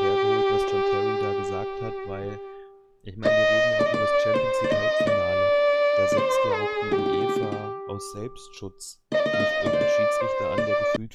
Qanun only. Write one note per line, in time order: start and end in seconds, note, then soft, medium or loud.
0.00 0.14 F4 soft
0.00 2.48 G4 medium
3.25 3.86 D#5 medium
3.80 3.93 D5 medium
3.94 4.64 D5 medium
4.35 5.41 C5 medium
4.64 4.78 D5 medium
4.72 5.00 D#5 medium
5.00 5.13 D#5 medium
5.07 6.10 D5 medium
6.12 7.10 D5 medium
6.18 7.23 C5 medium
6.91 6.98 G4 soft
6.98 7.05 G4 soft
7.05 7.13 G4 soft
7.13 7.20 G4 soft
7.21 7.28 G4 soft
7.29 7.35 G4 soft
7.36 7.42 G4 soft
7.42 7.51 G4 soft
7.52 8.77 G4 soft
9.12 9.25 D#5 medium
9.26 9.39 D#5 medium
9.33 10.22 F5 soft
9.40 9.72 D#5 medium
9.66 9.80 D5 medium
9.73 10.79 C5 medium
9.81 10.57 D5 medium
10.58 10.97 D5 medium